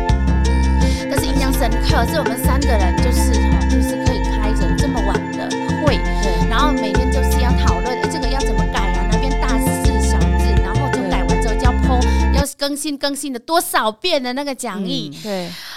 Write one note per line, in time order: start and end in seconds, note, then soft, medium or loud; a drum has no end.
0.00 0.17 F3 medium
0.00 0.48 C4 medium
0.00 0.16 F4 medium
0.00 0.17 A4 medium
0.00 12.43 A5 medium
0.09 0.93 C2 medium
0.09 1.52 C3 medium
0.09 kick loud
0.09 shaker soft
0.27 0.62 E4 medium
0.27 low conga medium
0.27 shaker soft
0.45 1.16 A#4 medium
0.45 shaker medium
0.63 0.98 E4 medium
0.63 shaker soft
0.81 2.25 C4 medium
0.81 low conga medium
0.81 shaker soft
0.99 1.35 E4 medium
0.99 shaker soft
1.17 1.90 G1 medium
1.17 1.88 A#4 medium
1.17 kick loud
1.17 cross-stick medium
1.17 shaker medium
1.35 1.70 E4 medium
1.35 low conga medium
1.35 shaker soft
1.53 2.96 C3 medium
1.53 shaker soft
1.72 2.07 E4 medium
1.72 shaker soft
1.89 2.03 C2 medium
1.89 2.61 A#4 medium
1.89 kick medium
1.89 low conga medium
1.89 shaker medium
1.96 low conga medium
2.02 low conga soft
2.08 2.43 E4 medium
2.08 low conga soft
2.08 shaker soft
2.13 low conga soft
2.19 low conga soft
2.26 3.70 C4 medium
2.26 cross-stick medium
2.26 shaker soft
2.44 2.58 C2 medium
2.44 2.79 E4 medium
2.44 low conga medium
2.44 shaker soft
2.62 2.91 C2 medium
2.62 3.33 A#4 medium
2.62 shaker medium
2.80 3.15 E4 medium
2.80 shaker soft
2.98 3.82 C2 medium
2.98 4.42 C3 medium
2.98 low conga medium
2.98 shaker soft
3.16 3.51 E4 medium
3.16 shaker soft
3.34 4.06 A#4 medium
3.34 shaker medium
3.52 3.88 E4 medium
3.52 kick medium
3.52 low conga medium
3.61 shaker soft
3.70 5.15 C4 medium
3.70 shaker soft
3.88 4.24 E4 medium
3.88 shaker soft
4.06 4.73 G1 medium
4.06 4.78 A#4 medium
4.06 kick loud
4.06 low conga medium
4.06 shaker medium
4.24 4.60 E4 medium
4.24 shaker soft
4.43 5.95 C3 medium
4.61 4.95 E4 medium
4.61 low conga soft
4.61 shaker soft
4.69 low conga soft
4.78 5.50 A#4 medium
4.78 kick medium
4.78 low conga soft
4.78 shaker medium
4.87 low conga medium
4.96 5.11 G1 medium
4.96 5.32 E4 medium
4.96 shaker soft
5.15 6.60 C4 medium
5.15 cross-stick medium
5.15 low conga medium
5.15 shaker soft
5.33 5.68 E4 medium
5.33 shaker soft
5.51 5.95 A#4 medium
5.51 shaker medium
5.69 5.95 E4 medium
5.69 low conga medium
5.69 shaker soft
5.87 6.71 F1 medium
5.87 7.31 F3 medium
5.87 kick loud
5.87 low conga medium
5.87 shaker soft
6.05 6.42 F4 medium
6.05 shaker soft
6.23 6.96 A4 medium
6.23 shaker medium
6.41 6.77 F4 medium
6.41 low conga medium
6.41 shaker soft
6.59 8.05 C4 medium
6.59 shaker soft
6.77 7.13 F4 medium
6.77 shaker soft
6.95 7.69 C2 medium
6.95 7.67 A4 medium
6.95 kick loud
6.95 cross-stick medium
6.95 low conga medium
6.95 shaker medium
7.13 7.49 F4 medium
7.13 shaker soft
7.31 8.75 F3 medium
7.31 shaker soft
7.49 7.86 F4 medium
7.49 low conga medium
7.49 shaker soft
7.67 7.82 F1 medium
7.67 8.39 A4 medium
7.67 kick medium
7.67 shaker medium
7.86 8.22 F4 medium
7.86 shaker soft
8.03 9.48 C4 medium
8.03 cross-stick medium
8.03 low conga medium
8.03 shaker soft
8.22 8.37 F1 medium
8.22 8.57 F4 medium
8.22 shaker soft
8.40 8.69 F1 loud
8.40 9.11 A4 medium
8.40 shaker medium
8.58 8.94 F4 medium
8.58 low conga medium
8.58 shaker soft
8.76 9.61 F1 medium
8.76 10.20 F3 medium
8.76 shaker soft
8.94 9.29 F4 medium
8.94 shaker soft
9.12 9.83 A4 medium
9.12 low conga medium
9.12 shaker medium
9.30 9.65 F4 medium
9.30 shaker soft
9.49 10.93 C4 medium
9.49 shaker soft
9.66 10.02 F4 medium
9.66 low conga medium
9.66 shaker soft
9.84 10.58 C2 medium
9.84 10.56 A4 medium
9.84 kick loud
9.84 shaker medium
10.03 10.38 F4 medium
10.03 shaker soft
10.21 11.73 F3 medium
10.21 low conga medium
10.21 shaker soft
10.39 10.73 F4 medium
10.39 shaker soft
10.57 10.71 F1 medium
10.57 11.29 A4 medium
10.57 kick medium
10.75 11.10 F4 medium
10.75 low conga medium
10.75 shaker soft
10.93 12.05 C4 medium
10.93 cross-stick medium
10.93 shaker soft
11.11 11.26 F1 medium
11.11 11.46 F4 medium
11.11 shaker soft
11.29 11.58 F1 loud
11.29 11.73 A4 medium
11.29 low conga medium
11.29 shaker medium
11.48 11.73 F4 medium
11.48 shaker soft
11.64 12.43 C2 medium
11.64 12.43 C3 medium
11.64 kick loud
11.64 shaker soft
11.83 12.18 E4 medium
11.83 low conga medium
11.83 shaker soft
12.01 12.43 A#4 medium
12.01 shaker medium
12.20 12.43 E4 medium
12.20 shaker soft
12.38 12.43 C4 medium
12.38 low conga medium
12.38 shaker soft